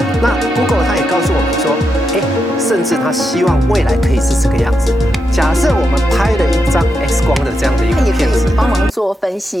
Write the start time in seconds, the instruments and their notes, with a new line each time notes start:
Already playing: string section A#3 D#4 F#4, riser
0.00 closed hi-hat, mid tom
0.14 felt piano A#3, kick, closed hi-hat
0.27 felt piano C#4, closed hi-hat
0.41 felt piano A#3, closed hi-hat
0.55 string section C#5, closed hi-hat, mid tom
0.69 felt piano C4, kick, closed hi-hat
0.83 closed hi-hat
0.97 felt piano C#4, closed hi-hat
1.11 felt piano F4, closed hi-hat
1.25 felt piano C#4, kick, closed hi-hat
1.39 closed hi-hat
1.53 closed hi-hat
1.66 felt piano A#3, closed hi-hat
1.81 kick, closed hi-hat
1.94 felt piano C#4, closed hi-hat
2.09 closed hi-hat
2.22 felt piano C#4, closed hi-hat, mid tom
2.36 felt piano A#3
2.50 felt piano C#4
2.64 felt piano A#3
2.92 felt piano C4
3.19 felt piano C#4
3.33 felt piano F4
3.47 sub bass A#1, felt piano C4, kick, closed hi-hat, sub drop
3.61 closed hi-hat
3.75 closed hi-hat
3.89 felt piano A#3, closed hi-hat
3.93 string section F4
4.03 kick, closed hi-hat
4.17 felt piano C#4, closed hi-hat
4.31 closed hi-hat
4.45 felt piano C#4, closed hi-hat, mid tom
4.58 felt piano A#3, kick, closed hi-hat
4.63 string section C5
4.72 felt piano C#4, closed hi-hat
4.86 felt piano A#3, closed hi-hat
5.00 closed hi-hat, mid tom
5.14 felt piano C4, finger snap, kick, closed hi-hat
5.28 closed hi-hat
5.42 felt piano C#4, closed hi-hat
5.56 felt piano F4, closed hi-hat
5.70 felt piano C4, kick, closed hi-hat
5.84 closed hi-hat
5.97 closed hi-hat
6.11 felt piano A#3, closed hi-hat
6.25 kick, closed hi-hat
6.39 felt piano C#4, closed hi-hat
6.53 closed hi-hat
6.67 felt piano C#4, closed hi-hat, mid tom
6.81 felt piano A#3, kick, closed hi-hat
6.95 felt piano C#4, closed hi-hat
7.08 felt piano A#3, closed hi-hat
7.22 closed hi-hat, mid tom
7.36 felt piano C4, finger snap, kick, closed hi-hat
7.50 closed hi-hat
7.64 felt piano C#4, closed hi-hat
7.78 felt piano F4, closed hi-hat
7.92 sub bass A#1, felt piano C4, string section D#4, kick, closed hi-hat
8.06 closed hi-hat
8.19 closed hi-hat
8.33 felt piano A#3, closed hi-hat
8.47 kick, closed hi-hat
8.61 felt piano C#4, string section F#4, closed hi-hat
8.75 closed hi-hat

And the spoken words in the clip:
那 Google 他也告诉我们说，哎。甚至他希望未来可以是这个样子。假设我们拍了一张 X 光的这样的一个片子，帮忙做分析。